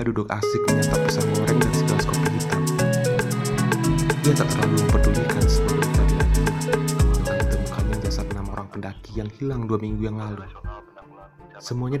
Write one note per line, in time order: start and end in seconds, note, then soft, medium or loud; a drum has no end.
0.43 0.71 G#4 medium
0.68 1.46 C#3 medium
0.68 1.05 D#3 medium
0.68 1.05 A3 medium
0.68 1.46 A3 medium
0.68 1.46 B3 medium
0.68 1.05 B3 medium
0.68 1.05 C#4 medium
0.68 2.77 D#4 medium
0.68 1.46 G#4 medium
0.68 1.06 G#4 loud
0.68 0.97 C#5 loud
0.68 shaker medium
0.83 shaker medium
0.94 1.23 B4 loud
0.94 shaker soft
1.09 1.22 D#3 medium
1.09 1.22 A3 medium
1.09 1.22 B3 medium
1.09 1.22 C#4 medium
1.09 1.22 G#4 medium
1.09 cross-stick loud
1.09 shaker medium
1.20 1.49 A4 loud
1.20 shaker medium
1.35 shaker soft
1.47 8.01 C#3 medium
1.47 1.63 D#3 medium
1.47 1.63 B3 medium
1.47 2.77 B3 medium
1.47 1.63 C#4 medium
1.47 1.64 G#4 medium
1.47 2.77 A4 medium
1.47 1.63 A4 medium
1.47 shaker medium
1.61 2.15 F#4 medium
1.61 cross-stick medium
1.61 shaker medium
1.73 1.89 D#3 medium
1.73 1.89 B3 medium
1.73 1.89 C#4 medium
1.73 1.89 A4 loud
1.73 shaker medium
1.88 shaker soft
1.99 cross-stick medium
1.99 shaker medium
2.14 2.27 D#3 medium
2.14 2.28 B3 medium
2.14 2.28 C#4 medium
2.14 2.28 A4 medium
2.14 shaker medium
2.26 cross-stick medium
2.26 shaker medium
2.40 shaker medium
2.52 2.68 D#3 medium
2.52 2.68 B3 medium
2.52 2.68 C#4 medium
2.52 2.81 F#4 loud
2.52 2.68 A4 medium
2.52 cross-stick medium
2.52 shaker soft
2.67 shaker loud
2.78 3.16 B2 medium
2.78 3.16 E3 medium
2.78 3.83 G#3 medium
2.78 3.16 G#3 medium
2.78 3.16 C#4 medium
2.78 4.87 E4 medium
2.78 3.83 F#4 medium
2.78 3.16 F#4 loud
2.78 3.07 C#5 loud
2.78 shaker medium
2.93 shaker medium
3.04 3.34 B4 loud
3.04 shaker soft
3.19 3.33 B2 medium
3.19 3.33 E3 medium
3.19 3.33 G#3 medium
3.19 3.33 C#4 medium
3.19 3.33 F#4 medium
3.19 cross-stick loud
3.19 shaker medium
3.31 3.60 G#4 loud
3.31 shaker medium
3.45 shaker soft
3.57 3.73 B2 medium
3.57 3.73 E3 medium
3.57 3.73 G#3 medium
3.57 3.74 C#4 medium
3.57 3.74 F#4 medium
3.57 shaker medium
3.72 4.25 E4 medium
3.72 cross-stick medium
3.72 shaker medium
3.84 4.00 D#3 medium
3.84 4.00 B3 medium
3.84 6.97 B3 medium
3.84 4.00 C#4 medium
3.84 4.00 E4 loud
3.84 4.88 D#5 medium
3.84 shaker medium
3.98 shaker soft
4.10 cross-stick medium
4.10 shaker medium
4.24 4.38 D#3 medium
4.24 4.38 B3 medium
4.24 4.38 C#4 medium
4.24 4.38 E4 medium
4.24 shaker medium
4.36 shaker medium
4.51 shaker medium
4.62 4.78 D#3 medium
4.62 4.79 B3 medium
4.62 4.79 C#4 medium
4.62 4.79 E4 medium
4.62 4.88 G#4 loud
4.62 cross-stick medium
4.62 shaker soft
4.78 shaker medium
4.89 5.26 D#3 medium
4.89 5.26 A3 medium
4.89 5.67 A3 medium
4.89 5.27 B3 medium
4.89 5.27 C#4 medium
4.89 6.98 D#4 medium
4.89 5.67 G#4 medium
4.89 5.27 G#4 loud
4.89 5.18 C#5 loud
4.89 kick loud
4.89 shaker medium
5.04 shaker medium
5.15 5.44 B4 loud
5.15 shaker soft
5.29 5.43 D#3 medium
5.29 5.43 A3 medium
5.29 5.43 B3 medium
5.29 5.43 C#4 medium
5.29 5.44 G#4 medium
5.29 cross-stick loud
5.29 shaker medium
5.41 5.68 A4 loud
5.41 kick medium
5.41 shaker medium
5.56 shaker soft
5.68 5.84 D#3 medium
5.68 5.84 B3 medium
5.68 5.84 C#4 medium
5.68 5.85 G#4 medium
5.68 6.98 A4 medium
5.68 5.84 A4 medium
5.68 shaker medium
5.82 6.35 F#4 medium
5.82 cross-stick medium
5.82 shaker medium
5.94 6.10 D#3 medium
5.94 6.10 B3 medium
5.94 6.10 C#4 medium
5.94 6.10 A4 loud
5.94 kick loud
5.94 shaker medium
6.09 shaker soft
6.20 kick medium
6.20 cross-stick medium
6.20 shaker medium
6.35 6.49 D#3 medium
6.35 6.49 B3 medium
6.35 6.49 C#4 medium
6.35 6.49 A4 medium
6.35 shaker medium
6.47 cross-stick medium
6.47 shaker medium
6.61 shaker medium
6.68 6.76 B4 medium
6.73 6.89 D#3 medium
6.73 6.89 B3 medium
6.73 6.89 C#4 medium
6.73 7.26 G#4 medium
6.73 6.89 A4 medium
6.73 cross-stick medium
6.73 shaker soft
6.88 shaker loud
6.99 7.37 B2 medium
6.99 7.37 F#3 medium
6.99 8.04 F#3 medium
6.99 7.37 C#4 medium
6.99 8.04 E4 medium
6.99 7.37 E4 medium
6.99 8.04 G#4 medium
6.99 7.37 G#4 loud
6.99 kick loud
6.99 shaker medium
7.14 shaker medium
7.25 7.81 C#5 loud
7.25 shaker soft
7.40 7.54 B2 medium
7.40 7.54 F#3 medium
7.40 7.54 C#4 medium
7.40 7.54 E4 medium
7.40 7.54 G#4 medium
7.40 kick medium
7.40 cross-stick loud
7.40 shaker medium
7.52 shaker medium
7.66 shaker soft
7.79 7.94 B2 medium
7.79 7.94 F#3 medium
7.79 7.94 C#4 medium
7.79 7.95 E4 medium
7.79 7.95 G#4 medium
7.79 8.58 B4 loud
7.79 kick medium
7.79 shaker medium
7.93 cross-stick medium
7.93 shaker loud
8.05 9.09 C#3 medium
8.05 8.21 E3 medium
8.05 9.09 E3 medium
8.05 8.21 C#4 medium
8.05 9.09 D#4 medium
8.05 8.21 D#4 medium
8.05 9.09 B4 medium
8.05 8.21 B4 loud
8.05 kick medium
8.05 shaker medium
8.19 shaker soft
8.31 kick medium
8.31 cross-stick loud
8.31 shaker medium
8.45 8.59 E3 medium
8.45 8.59 C#4 medium
8.45 8.59 D#4 medium
8.45 8.59 B4 medium
8.45 shaker loud
8.57 cross-stick medium
8.57 shaker medium
8.72 shaker medium
8.83 9.00 E3 medium
8.83 9.00 C#4 medium
8.83 9.00 D#4 medium
8.83 9.00 B4 medium
8.83 cross-stick medium
8.83 shaker soft
8.99 shaker loud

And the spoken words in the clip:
duduk asik menyantap pisang goreng dan segelas kopi hitam. Ia tak terlalu memperdulikan sebuah berita di radio tentang ditemukannya jasad enam orang pendaki yang hilang dua minggu yang lalu. Semuanya